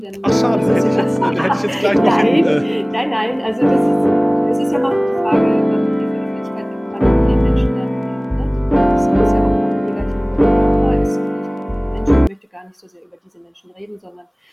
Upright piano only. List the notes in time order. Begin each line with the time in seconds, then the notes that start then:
0.26 C3 G3 A3 B3
0.31 E4
0.65 C3 G3 A3 B3
0.70 D4
1.94 D3 G3 A3 C4
1.98 F4
3.61 D3 G3 A3 B3
3.66 F4
4.03 D3 G3 A3 B3
4.08 F4
4.73 B4
4.91 G4
5.15 F4
5.32 D3 G3 A3 C4
5.36 E4
7.00 C3 G3 A3 B3
7.05 E4
8.71 D3 G3 A3 C4
8.76 F4
9.11 D3 G3 G#3 C4
9.16 F4
9.20 A3
10.38 D3 G3 A3 B3
10.43 F4
12.07 D3 G3 A3 C4
12.12 E4